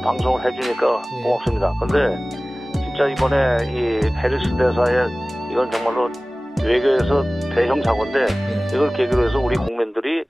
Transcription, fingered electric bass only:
0, 0, Header, 1, 2, 480
1, 0, Start_track
1, 0, Tempo, 851064
1, 1067, Time_signature, 6, 3, 24, 8
1, 5462, End_track
2, 0, Start_track
2, 0, Title_t, "Fingered electric bass"
2, 0, Program_c, 0, 33
2, 0, Note_on_c, 0, 42, 103
2, 807, Note_off_c, 0, 42, 0
2, 831, Note_on_c, 0, 33, 93
2, 1074, Note_off_c, 0, 33, 0
2, 1074, Note_on_c, 0, 35, 98
2, 1768, Note_off_c, 0, 35, 0
2, 1799, Note_on_c, 0, 38, 103
2, 2251, Note_off_c, 0, 38, 0
2, 2272, Note_on_c, 0, 38, 102
2, 2487, Note_off_c, 0, 38, 0
2, 2513, Note_on_c, 0, 40, 101
2, 3711, Note_off_c, 0, 40, 0
2, 3711, Note_on_c, 0, 38, 108
2, 3927, Note_off_c, 0, 38, 0
2, 3952, Note_on_c, 0, 40, 98
2, 4647, Note_off_c, 0, 40, 0
2, 4677, Note_on_c, 0, 43, 85
2, 5129, Note_off_c, 0, 43, 0
2, 5151, Note_on_c, 0, 33, 91
2, 5393, Note_off_c, 0, 33, 0
2, 5393, Note_on_c, 0, 35, 100
2, 5462, Note_off_c, 0, 35, 0
2, 5462, End_track
0, 0, End_of_file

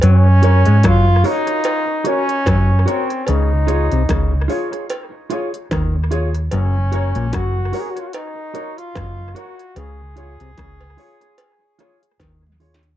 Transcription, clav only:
0, 0, Header, 1, 2, 480
1, 0, Start_track
1, 0, Tempo, 810701
1, 18, Time_signature, 4, 2, 24, 8
1, 7674, End_track
2, 0, Start_track
2, 0, Title_t, "Clav"
2, 0, Program_c, 0, 7
2, 19, Note_on_c, 0, 54, 78
2, 163, Note_off_c, 0, 54, 0
2, 392, Note_on_c, 0, 56, 72
2, 455, Note_off_c, 0, 56, 0
2, 498, Note_on_c, 0, 54, 78
2, 642, Note_off_c, 0, 54, 0
2, 1462, Note_on_c, 0, 54, 79
2, 1605, Note_off_c, 0, 54, 0
2, 1940, Note_on_c, 0, 49, 77
2, 2084, Note_off_c, 0, 49, 0
2, 2322, Note_on_c, 0, 48, 74
2, 2382, Note_off_c, 0, 48, 0
2, 2422, Note_on_c, 0, 49, 76
2, 2565, Note_off_c, 0, 49, 0
2, 3384, Note_on_c, 0, 51, 78
2, 3527, Note_off_c, 0, 51, 0
2, 3862, Note_on_c, 0, 42, 89
2, 4005, Note_off_c, 0, 42, 0
2, 4238, Note_on_c, 0, 46, 79
2, 4299, Note_off_c, 0, 46, 0
2, 4343, Note_on_c, 0, 42, 75
2, 4486, Note_off_c, 0, 42, 0
2, 5304, Note_on_c, 0, 42, 75
2, 5447, Note_off_c, 0, 42, 0
2, 5784, Note_on_c, 0, 49, 80
2, 5927, Note_off_c, 0, 49, 0
2, 6161, Note_on_c, 0, 48, 77
2, 6222, Note_off_c, 0, 48, 0
2, 6263, Note_on_c, 0, 49, 80
2, 6406, Note_off_c, 0, 49, 0
2, 7221, Note_on_c, 0, 51, 73
2, 7365, Note_off_c, 0, 51, 0
2, 7674, End_track
0, 0, End_of_file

